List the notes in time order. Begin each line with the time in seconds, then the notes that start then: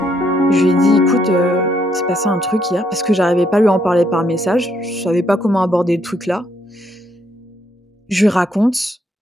Already playing: F#3 A#4 C#5 F#5 C#6
0.02 C#4
0.21 F#4
0.39 C#4
0.59 F#3
0.77 C#4
0.96 F#4
2.85 A#3 A#4 C#5 F5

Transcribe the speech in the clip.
Je lui ai dit: «Écoute, s'est passé un truc hier parce que j'arrivais pas à lui en parler par message. Je savais pas comment aborder le truc là. Je lui raconte